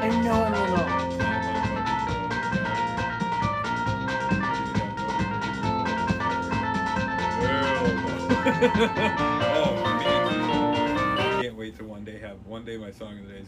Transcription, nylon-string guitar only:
0.00 0.29 C3 medium
0.00 0.76 F3 medium
0.00 0.29 A3 medium
0.00 0.32 C4 medium
0.00 0.29 A4 medium
0.32 1.64 F2 medium
0.32 0.53 A3 medium
0.32 0.76 C4 medium
0.32 0.98 A4 medium
0.54 1.19 A3 medium
0.76 2.07 F3 medium
0.76 2.08 C4 medium
0.98 1.43 G4 medium
1.20 2.06 A3 medium
1.43 2.07 C3 medium
1.43 2.07 A4 medium
1.64 1.86 G2 medium
1.86 2.09 A2 medium
2.07 3.62 A#2 medium
2.07 2.29 A#3 medium
2.07 2.52 D4 medium
2.07 muted nylon-string guitar stroke medium
2.31 2.97 A#3 medium
2.52 3.83 F3 medium
2.52 3.83 D4 medium
2.76 3.20 F4 medium
2.99 3.84 A#3 medium
3.20 3.42 F2 medium
3.20 3.84 G4 medium
3.42 3.64 A2 medium
3.63 3.85 A#2 medium
3.86 4.30 C3 medium
3.86 4.08 C4 medium
3.86 4.52 G4 medium
3.86 muted nylon-string guitar stroke medium
4.09 4.74 C4 medium
4.30 5.41 D#3 medium
4.30 5.61 D#4 medium
4.52 4.97 A#4 medium
4.74 5.63 C4 medium
4.98 muted nylon-string guitar stroke medium
5.20 5.42 D3 medium
5.42 5.64 D#3 medium
5.62 7.40 F2 medium
5.62 5.86 A3 medium
5.62 6.08 C4 medium
5.62 6.29 A4 medium
5.86 6.49 A3 medium
6.09 6.95 C4 medium
6.29 6.73 G4 medium
6.50 7.37 A3 medium
6.73 7.38 C3 medium
6.73 7.38 A4 medium
6.96 7.41 C4 medium
7.41 8.72 F2 medium
7.41 7.62 A3 medium
7.41 7.84 C4 medium
7.41 8.08 A4 medium
7.63 8.29 A3 medium
7.85 9.16 F3 medium
7.85 9.19 C4 medium
8.08 8.52 G4 medium
8.31 9.17 A3 medium
8.51 9.16 C3 medium
8.51 9.16 A4 medium
8.73 8.95 G2 medium
8.95 9.18 A2 medium
9.17 10.73 A#2 medium
9.17 10.94 A#3 medium
9.63 10.05 D4 medium
9.84 10.93 F3 medium
9.84 10.28 F4 medium
10.06 10.93 D4 soft
10.29 10.96 F4 medium
10.50 10.73 A2 medium
10.74 10.95 A#2 medium
10.96 11.41 C4 medium
10.96 muted nylon-string guitar stroke medium

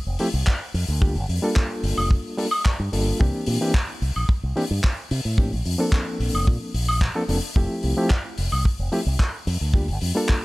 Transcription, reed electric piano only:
0.19 0.27 F3 medium
0.19 0.28 A3 medium
0.19 0.28 C4 medium
0.19 0.28 E4 medium
0.19 0.28 G4 loud
1.01 1.14 G3 medium
1.01 1.14 A#3 medium
1.01 1.14 D4 medium
1.01 1.14 F4 medium
1.01 1.14 G4 medium
1.42 2.34 G3 medium
1.42 2.35 A#3 medium
1.42 2.35 D4 medium
1.42 2.35 F4 medium
1.42 2.35 A4 loud
2.38 2.46 G3 medium
2.38 2.46 A#3 medium
2.38 2.46 D4 medium
2.38 2.46 F4 medium
2.38 2.46 A4 loud
2.92 3.17 G3 medium
2.92 3.17 A#3 medium
2.92 3.17 D4 medium
2.92 3.17 F4 medium
2.92 3.17 A4 medium
3.19 3.58 E3 medium
3.19 3.58 A#3 medium
3.19 3.58 C4 medium
3.19 3.58 D4 medium
3.19 3.58 G4 loud
3.61 3.73 E3 medium
3.61 3.73 A#3 medium
3.61 3.73 C4 medium
3.61 3.73 D4 medium
3.61 3.73 G4 medium
4.56 4.64 E3 medium
4.56 4.64 A#3 medium
4.56 4.64 C4 medium
4.56 4.64 D4 medium
4.56 4.64 G4 loud
5.38 5.50 F3 medium
5.38 5.51 A#3 medium
5.38 5.51 C4 medium
5.38 5.51 D4 medium
5.38 5.51 G4 medium
5.78 6.71 F3 medium
5.78 6.71 A#3 medium
5.78 6.71 C4 medium
5.78 6.71 D4 medium
5.78 6.72 A4 loud
7.15 7.23 F3 loud
7.15 7.23 A#3 medium
7.15 7.23 C4 medium
7.15 7.23 D4 medium
7.15 7.23 A4 loud
7.28 7.37 F3 medium
7.28 7.37 A#3 medium
7.28 7.37 C4 medium
7.28 7.37 D4 medium
7.28 7.37 A4 medium
7.56 7.94 F3 medium
7.56 7.94 A3 medium
7.56 7.94 C4 medium
7.56 7.94 E4 medium
7.56 7.95 G4 loud
7.97 8.09 F3 medium
7.97 8.09 A3 medium
7.97 8.09 C4 medium
7.97 8.09 E4 medium
7.97 8.09 G4 medium
8.92 9.00 F3 medium
8.92 9.00 A3 medium
8.92 9.00 C4 medium
8.92 9.00 E4 medium
8.92 9.01 G4 loud
9.74 9.87 G3 medium
9.74 9.87 A#3 medium
9.74 9.87 D4 medium
9.74 9.87 F4 medium
9.74 9.87 G4 medium
10.15 10.45 G3 medium
10.15 10.45 A#3 medium
10.15 10.45 D4 medium
10.15 10.45 F4 medium
10.15 10.45 A4 loud

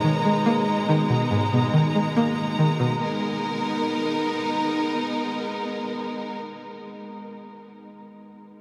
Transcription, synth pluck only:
0.00 0.68 G#2 loud
0.00 0.88 B2 medium
0.00 0.87 D#3 medium
0.25 1.31 G#3 medium
0.46 1.52 A#3 loud
0.89 1.72 D#3 medium
1.10 1.52 B2 medium
1.31 2.38 G#2 medium
1.53 2.59 B2 medium
1.74 2.58 D#3 medium
1.95 3.01 G#3 medium
2.17 3.02 A#3 loud
2.59 3.01 D#3 medium
2.80 3.01 B2 medium

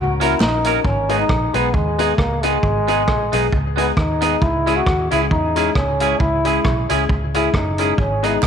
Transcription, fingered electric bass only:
0.00 0.34 C#2 loud
0.40 0.78 A#1 medium
0.85 1.23 G#1 medium
1.29 1.51 A#1 medium
1.54 1.71 B1 medium
1.74 2.12 D#2 medium
2.18 2.56 C#2 medium
2.63 3.08 G#1 loud
3.08 3.29 A#1 medium
3.33 3.49 B1 medium
3.53 3.90 C#2 loud
3.97 4.35 D#2 loud
4.42 4.79 C#2 loud
4.87 5.08 D#2 medium
5.12 5.28 C#2 medium
5.31 5.69 E2 medium
5.75 6.13 C#2 medium
6.20 6.58 C#2 loud
6.65 6.86 B1 medium
6.90 7.07 C#2 medium
7.09 7.47 C#2 medium
7.54 7.92 F#1 medium
7.98 8.36 G#1 loud
8.43 8.47 B1 medium

